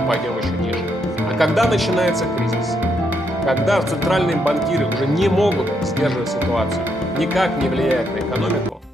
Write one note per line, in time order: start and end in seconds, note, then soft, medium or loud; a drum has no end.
0.00 0.40 C3 medium
0.00 0.23 A3 medium
0.00 0.11 E4 medium
0.00 0.23 A4 medium
0.00 0.23 C5 medium
0.00 0.11 E5 medium
0.13 0.28 D4 medium
0.13 0.30 D5 medium
0.13 high bongo medium
0.13 high conga soft
0.13 high timbale loud
0.13 claves medium
0.28 0.53 A3 medium
0.28 0.56 C4 medium
0.28 0.53 A4 medium
0.28 0.53 C5 medium
0.28 0.60 C5 medium
0.28 high bongo soft
0.28 high conga soft
0.43 1.13 F2 medium
0.43 high bongo soft
0.43 low bongo medium
0.43 high conga medium
0.43 high timbale medium
0.59 0.83 F3 medium
0.59 0.72 A#3 medium
0.59 0.83 F4 medium
0.59 0.73 A#4 medium
0.59 0.83 F5 medium
0.59 high conga medium
0.73 0.88 A3 medium
0.73 0.89 A4 loud
0.73 high bongo medium
0.73 high conga soft
0.73 high timbale medium
0.73 claves medium
0.88 1.13 A3 medium
0.88 1.16 C4 medium
0.88 1.13 A4 medium
0.88 1.13 C5 medium
0.88 1.20 C5 medium
0.88 high bongo soft
0.88 high conga soft
0.88 high timbale medium
1.04 high bongo medium
1.04 high conga medium
1.17 1.46 A2 medium
1.17 1.43 A3 medium
1.17 1.46 D#4 medium
1.17 1.43 A4 medium
1.17 1.43 C5 medium
1.17 1.50 D#5 medium
1.17 high bongo soft
1.17 high conga soft
1.17 high timbale medium
1.17 claves medium
1.33 high bongo medium
1.33 high conga soft
1.48 1.62 A2 medium
1.48 1.73 A3 medium
1.48 1.76 D4 medium
1.48 1.73 A4 medium
1.48 1.73 C5 medium
1.48 1.80 D5 loud
1.48 high bongo soft
1.48 high conga soft
1.48 high timbale medium
1.63 2.32 A#2 medium
1.63 high bongo soft
1.63 low bongo medium
1.63 high conga medium
1.63 high timbale medium
1.63 low timbale medium
1.63 claves medium
1.78 1.91 A3 medium
1.78 2.49 E4 loud
1.78 1.91 A4 medium
1.78 1.91 A#4 medium
1.78 2.49 E5 medium
1.78 high conga medium
1.93 2.05 F3 medium
1.93 2.06 F4 medium
1.93 2.06 F5 medium
1.93 high bongo medium
1.93 high conga soft
1.93 high timbale medium
2.08 2.33 A3 medium
2.08 2.33 A4 medium
2.08 2.33 A#4 medium
2.08 high bongo soft
2.08 high conga soft
2.08 high timbale medium
2.08 claves medium
2.23 high bongo medium
2.23 high conga medium
2.38 2.79 A#2 medium
2.38 2.62 A3 medium
2.38 2.63 A4 medium
2.38 2.63 A#4 medium
2.38 high bongo soft
2.38 high conga soft
2.38 high timbale medium
2.53 2.67 F4 medium
2.53 2.67 F5 medium
2.53 high bongo medium
2.53 high conga soft
2.53 high timbale medium
2.53 claves medium
2.68 2.92 A3 medium
2.68 2.96 F4 medium
2.68 2.92 A4 medium
2.68 2.92 A#4 medium
2.68 2.99 F5 loud
2.68 high bongo soft
2.68 high conga soft
2.82 3.52 E2 medium
2.82 high bongo soft
2.82 low bongo medium
2.82 high conga medium
2.82 high timbale medium
2.97 3.22 E3 medium
2.97 3.22 E4 medium
2.97 3.26 G4 medium
2.97 3.23 E5 medium
2.97 3.26 G5 loud
2.97 high conga medium
3.12 high bongo medium
3.12 high conga soft
3.12 high timbale loud
3.12 claves medium
3.27 3.52 G3 medium
3.27 3.55 E4 medium
3.27 3.52 G4 medium
3.27 3.53 A#4 medium
3.27 3.59 E5 loud
3.27 high bongo soft
3.27 high conga soft
3.27 high timbale medium
3.42 high bongo medium
3.42 high conga medium
3.57 3.85 A2 medium
3.57 3.82 G3 medium
3.57 3.85 C#4 medium
3.57 3.82 G4 medium
3.57 3.82 A4 medium
3.57 3.89 C#5 medium
3.57 high bongo soft
3.57 high conga soft
3.57 high timbale medium
3.57 claves medium
3.72 high bongo medium
3.72 high conga soft
3.87 4.01 C#3 medium
3.87 4.12 G3 medium
3.87 4.01 D4 medium
3.87 4.12 G4 medium
3.87 4.12 A4 medium
3.87 4.04 D5 medium
3.87 high bongo soft
3.87 high conga soft
3.87 high timbale medium
4.02 4.71 D3 medium
4.02 4.09 E4 medium
4.02 4.10 E5 medium
4.02 high bongo soft
4.02 low bongo medium
4.02 high conga medium
4.02 high timbale medium
4.02 low timbale medium
4.02 claves medium
4.17 4.29 A3 medium
4.17 4.31 G4 medium
4.17 4.29 A4 medium
4.17 4.30 C5 medium
4.17 4.32 G5 medium
4.17 high conga medium
4.32 4.44 F3 medium
4.32 4.45 F4 medium
4.32 4.46 F4 medium
4.32 4.45 F5 medium
4.32 4.48 F5 loud
4.32 high bongo medium
4.32 high conga soft
4.32 high timbale medium
4.47 4.72 A3 medium
4.47 4.89 E4 medium
4.47 4.72 A4 medium
4.47 4.72 C5 medium
4.47 4.94 E5 loud
4.47 high bongo soft
4.47 high conga soft
4.47 high timbale medium
4.47 claves medium
4.62 high bongo soft
4.62 high conga medium
4.77 5.19 A2 medium
4.77 5.02 A3 medium
4.77 5.02 A4 medium
4.77 5.02 C5 medium
4.77 high bongo soft
4.77 high conga soft
4.77 high timbale medium
4.92 5.06 D4 medium
4.92 5.07 D5 medium
4.92 high bongo medium
4.92 high conga soft
4.92 high timbale medium
4.92 claves medium
5.06 5.32 A3 medium
5.06 5.35 C4 medium
5.06 5.32 A4 medium
5.06 5.32 C5 medium
5.06 5.39 C5 medium
5.06 high bongo soft
5.06 high conga soft
5.21 5.91 G2 medium
5.21 high bongo soft
5.21 low bongo medium
5.21 high conga medium
5.21 high timbale medium
5.37 5.62 F3 medium
5.37 5.51 A#3 medium
5.37 5.62 F4 medium
5.37 5.53 A#4 medium
5.37 5.62 F5 medium
5.52 5.66 A3 medium
5.52 5.68 A4 medium
5.52 high bongo medium
5.52 high conga soft
5.52 high timbale medium
5.52 claves medium
5.67 5.92 A#3 medium
5.67 5.95 C4 medium
5.67 5.92 A#4 medium
5.67 5.98 C5 medium
5.67 5.92 D5 medium
5.67 high bongo soft
5.67 high conga soft
5.67 high timbale medium
5.82 high bongo medium
5.82 high conga medium
5.96 6.38 C3 loud
5.96 6.22 G3 medium
5.96 6.25 D4 medium
5.96 6.22 G4 medium
5.96 6.22 A#4 medium
5.96 6.26 D5 medium
5.96 high bongo soft
5.96 high conga soft
5.96 high timbale medium
5.96 claves medium
6.12 high bongo medium
6.12 high conga soft
6.26 6.51 G3 medium
6.26 6.54 D4 medium
6.26 6.51 G4 medium
6.26 6.51 A#4 medium
6.26 6.55 D5 loud
6.26 high bongo soft
6.26 high conga soft
6.26 high timbale medium
6.41 7.11 F2 medium
6.41 high bongo soft
6.41 low bongo medium
6.41 high conga medium
6.41 high timbale loud
6.41 low timbale medium
6.41 claves medium
6.56 6.69 A3 medium
6.56 7.12 E4 medium
6.56 6.69 A4 medium
6.56 6.69 C5 medium
6.56 7.13 E5 medium
6.56 high conga medium
6.71 6.84 F3 medium
6.71 6.84 F4 medium
6.71 6.84 F5 medium
6.71 high bongo medium
6.71 high conga soft
6.71 high timbale medium
6.87 7.11 A3 medium
6.87 7.11 A4 medium
6.87 7.11 C5 medium
6.87 high bongo soft
6.87 high conga soft
6.87 high timbale loud
6.87 claves medium
7.02 high bongo medium
7.02 high conga medium
7.16 7.58 F3 medium
7.16 7.41 A3 medium
7.16 7.41 A4 medium
7.16 7.41 C5 medium
7.16 high bongo soft
7.16 high conga soft
7.16 high timbale medium
7.31 7.45 F4 medium
7.31 7.46 F5 loud
7.31 high bongo medium
7.31 high conga soft
7.31 high timbale medium
7.31 claves medium
7.46 7.71 A3 medium
7.46 7.60 F4 medium
7.46 7.71 A4 medium
7.46 7.71 C5 medium
7.46 7.62 F5 medium
7.46 high bongo soft
7.46 high conga soft
7.61 8.30 E3 medium
7.61 7.68 C4 medium
7.61 7.68 C5 medium
7.61 high bongo soft
7.61 low bongo medium
7.61 high conga medium
7.61 high timbale medium
7.76 8.01 E3 medium
7.76 8.04 D4 medium
7.76 8.01 E4 medium
7.76 8.07 D5 medium
7.76 8.01 E5 medium
7.76 high conga medium
7.91 high bongo medium
7.91 high conga soft
7.91 high timbale medium
7.91 claves medium
8.06 8.30 G3 medium
8.06 8.62 G3 medium
8.06 8.31 G4 medium
8.06 8.62 G4 medium
8.06 8.31 A#4 medium
8.06 high bongo soft
8.06 high conga soft
8.06 high timbale medium
8.21 high bongo medium
8.21 high conga medium
8.35 8.69 A2 loud
8.35 8.60 G3 medium
8.35 8.60 G4 medium
8.35 8.60 A4 medium
8.35 high bongo soft
8.35 high conga soft
8.35 high timbale medium
8.35 claves medium
8.50 high bongo medium
8.50 high conga soft
8.50 high timbale medium
8.65 8.69 G3 medium
8.65 8.69 G4 medium
8.65 high bongo soft
8.65 high timbale medium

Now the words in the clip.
пойдем еще ниже. А когда начинается кризис? Когда центральные банкиры уже не могут сдерживать ситуацию, никак не влияет на экономику,